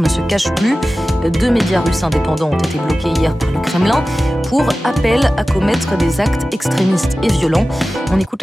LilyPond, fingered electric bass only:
\new Staff \with { instrumentName = "Fingered electric bass" } { \clef bass \time 4/4 \key f \lydian \tempo 4 = 116 f,,8. e,,16 r8 g,,8 f,,8 g,,8 a,,8 g,,8 | f,,8 r16 f,8 r16 f,,8 a,,8 f,,8 r16 a,,16 c,16 b,,16 | c,8. b,,16 r8 d,8 c,8 d,8 e,8 b,,8 | c,8 r16 c8 r16 c,8 c16 r16 c16 c,16 g,,16 r16 f,,16 g,,16 | }